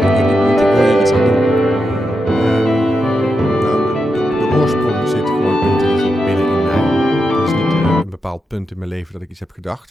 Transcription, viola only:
0.02 0.38 B3 medium
0.39 0.58 B3 medium
0.57 1.15 D4 medium
1.13 2.08 C4 medium
2.27 2.62 C4 medium
2.64 3.40 C4 medium
3.38 4.12 A3 medium
4.13 4.52 A3 medium
4.50 4.87 B3 medium
4.87 5.24 B3 medium
5.24 5.61 B3 medium
5.62 6.34 B3 medium
6.36 6.72 B3 medium
6.73 7.49 C4 medium
7.47 7.67 A3 medium
7.66 7.86 G3 medium
7.84 8.04 A3 medium

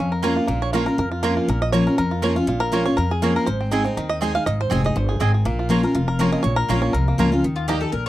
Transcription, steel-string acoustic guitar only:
0.00 0.46 F2 medium
0.23 0.47 F3 medium
0.23 0.48 A#3 medium
0.23 0.48 C#4 loud
0.23 0.48 F4 medium
0.48 0.96 A#2 medium
0.73 0.86 F3 medium
0.73 0.87 A#3 loud
0.73 0.87 C#4 medium
0.73 0.85 F4 medium
0.86 0.99 C#4 medium
0.86 0.98 F4 medium
0.98 1.46 F2 medium
1.23 1.47 F3 medium
1.23 1.47 A#3 medium
1.23 1.47 C#4 loud
1.23 1.48 F4 loud
1.48 1.96 A#2 medium
1.73 1.86 F3 medium
1.73 1.86 A#3 medium
1.73 1.86 C#4 medium
1.73 1.86 F4 loud
1.87 1.98 C#4 medium
1.87 1.98 F4 medium
1.98 2.46 F2 medium
2.22 2.35 F3 medium
2.22 2.36 A#3 medium
2.22 2.36 C#4 medium
2.22 2.35 F4 loud
2.36 2.48 C#4 medium
2.36 2.47 F4 medium
2.47 2.95 A#2 medium
2.72 2.85 F3 medium
2.72 2.85 A#3 medium
2.72 2.86 C#4 medium
2.72 2.85 F4 medium
2.86 2.98 C#4 medium
2.86 2.97 F4 medium
2.98 3.45 F2 medium
3.22 3.46 F3 medium
3.22 3.46 A#3 loud
3.22 3.46 C#4 medium
3.22 3.47 F4 medium
3.47 3.95 G#2 medium
3.71 3.85 G#3 medium
3.71 3.85 C4 medium
3.71 3.85 D#4 loud
3.71 3.84 G#4 loud
3.85 3.97 D#4 soft
3.85 3.96 G#4 medium
3.97 4.44 D#3 medium
4.22 4.35 G#3 medium
4.22 4.35 C4 medium
4.22 4.35 D#4 medium
4.22 4.34 G#4 medium
4.35 4.47 D#4 soft
4.35 4.46 G#4 medium
4.47 4.94 G#2 medium
4.71 4.84 G#3 medium
4.71 4.84 C4 medium
4.71 4.84 D#4 medium
4.71 4.83 G#4 loud
4.84 4.96 D#4 medium
4.84 4.95 G#4 medium
4.96 5.19 G2 medium
5.20 5.44 G#2 medium
5.45 5.93 A#2 medium
5.69 5.82 F3 medium
5.69 5.83 A#3 loud
5.69 5.83 C#4 medium
5.69 5.82 F4 loud
5.83 5.95 C#4 soft
5.83 5.94 F4 medium
5.95 6.42 F2 medium
6.19 6.43 F3 loud
6.19 6.43 A#3 loud
6.19 6.43 C#4 loud
6.19 6.44 F4 loud
6.44 6.92 A#2 loud
6.69 6.93 F3 medium
6.69 6.93 A#3 loud
6.69 6.93 C#4 loud
6.69 6.94 F4 loud
6.94 7.41 F2 medium
7.18 7.31 F3 medium
7.18 7.32 A#3 loud
7.18 7.32 C#4 medium
7.18 7.31 F4 loud
7.32 7.44 C#4 medium
7.32 7.43 F4 medium
7.44 7.91 D#3 medium
7.68 7.81 G3 medium
7.68 7.81 A#3 medium
7.68 7.82 D#4 loud
7.68 7.80 G4 medium
7.81 7.93 D#4 soft
7.81 7.92 G4 medium
7.92 8.08 A#2 medium

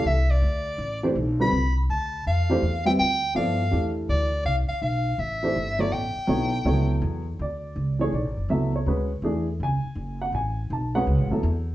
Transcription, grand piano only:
1.03 1.14 E3 medium
1.03 1.14 A3 medium
1.03 1.14 D4 medium
1.03 1.14 G4 medium
1.03 1.15 C5 medium
1.40 1.51 D3 medium
1.40 1.51 G3 medium
1.40 1.51 C4 medium
1.40 1.51 F4 medium
1.40 1.51 B4 medium
2.50 2.61 E3 medium
2.50 2.61 A3 medium
2.50 2.61 D4 medium
2.50 2.61 G4 medium
2.50 2.62 C5 medium
2.85 2.97 G3 medium
2.85 2.97 C4 medium
2.85 2.97 F4 medium
2.85 2.98 B4 medium
2.85 2.97 E5 medium
3.35 3.57 F3 medium
3.35 3.57 B3 medium
3.35 3.57 E4 medium
3.35 3.57 A4 medium
3.35 3.57 D5 medium
3.71 4.28 E3 medium
3.71 4.28 A3 soft
3.71 4.28 D4 soft
3.71 4.28 G4 soft
3.71 4.28 A4 medium
5.43 5.54 E3 medium
5.43 5.55 A3 medium
5.43 5.55 D4 medium
5.43 5.55 G4 soft
5.43 5.55 C5 medium
5.79 5.91 F#3 medium
5.79 5.91 B3 medium
5.79 5.91 E4 medium
5.79 5.91 A4 medium
5.79 5.91 C#5 medium
6.27 6.50 F#3 medium
6.27 6.50 B3 medium
6.27 6.50 E4 medium
6.27 6.50 A4 medium
6.27 6.51 C#5 medium
6.65 7.22 F#3 medium
6.65 7.22 B3 medium
6.65 7.22 E4 medium
6.65 7.22 A4 medium
6.65 7.22 C#5 medium
7.42 7.97 D5 medium
7.99 8.11 E3 medium
7.99 8.12 A3 medium
7.99 8.12 D4 medium
7.99 8.12 G#4 medium
7.99 8.13 C#5 medium
8.14 8.48 D5 medium
8.50 8.71 F#3 medium
8.50 8.72 B3 medium
8.50 8.72 E4 medium
8.50 8.72 A4 medium
8.50 8.73 E5 medium
8.76 9.09 C#5 medium
8.87 9.08 G#3 medium
8.87 9.09 C#4 soft
8.87 9.09 F#4 medium
8.87 9.09 B4 medium
9.24 9.45 E3 medium
9.24 9.45 A3 medium
9.24 9.46 D4 medium
9.24 9.46 G#4 medium
9.63 10.18 G#5 medium
10.22 10.34 F#5 medium
10.35 10.68 G#5 medium
10.73 10.95 A5 medium
10.95 11.29 G#3 medium
10.95 11.29 C#4 medium
10.95 11.30 F#4 medium
10.95 11.30 B4 medium
10.95 11.29 F#5 medium
11.31 11.43 F#3 medium
11.31 11.43 B3 medium
11.31 11.43 E4 medium
11.31 11.43 A4 medium

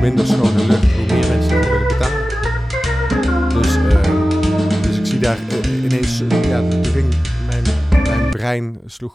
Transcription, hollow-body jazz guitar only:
1.10 1.47 F3 medium
1.10 1.47 A3 medium
1.10 1.47 D#4 medium
1.10 1.48 G4 medium
1.50 1.61 F3 medium
1.50 1.61 A3 medium
1.50 1.62 D#4 medium
1.50 1.61 G4 medium
3.11 3.61 G#3 medium
3.11 3.61 C4 medium
3.11 3.61 D4 medium
3.63 3.87 G#3 medium
3.63 3.87 C4 medium
3.63 3.88 D4 medium
4.04 5.16 F3 soft
4.04 5.16 A3 soft
4.04 5.16 D#4 medium
4.04 5.16 G4 medium
6.31 6.82 F3 medium
6.31 6.82 A3 medium
6.31 6.82 D#4 medium
6.31 6.82 G4 medium
7.92 8.33 G#3 medium
7.92 8.33 C4 medium
7.92 8.33 D4 medium

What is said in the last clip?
minder schone lucht, hoe meer mensen ervoor willen betalen. Dus, ehm, dus ik zie daar eh, ineens, eh, ja, t- toen ging mijn, mijn brein sloeg